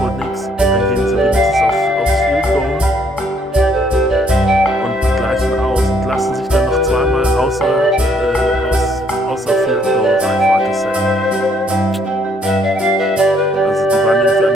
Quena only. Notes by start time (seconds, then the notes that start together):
Already playing: C5
0.60 A4
0.64 G4
0.79 G4
0.95 G4
1.14 A4
1.34 D5
1.52 E5
1.70 D5
3.55 G4
3.74 A4
3.92 A4
4.10 B4
4.27 C5
4.47 D5
4.64 C5
6.50 G4
6.69 G4
6.87 G4
7.62 A4 B4
7.92 E5
7.98 B4
9.47 A4
9.52 G4
9.66 A4
9.84 A4
10.03 B4
10.20 C5
10.40 D5
10.57 C5
12.44 B4
12.62 D5
12.75 E5
12.80 D5
12.98 B4
13.17 G4
13.37 G4
13.55 G4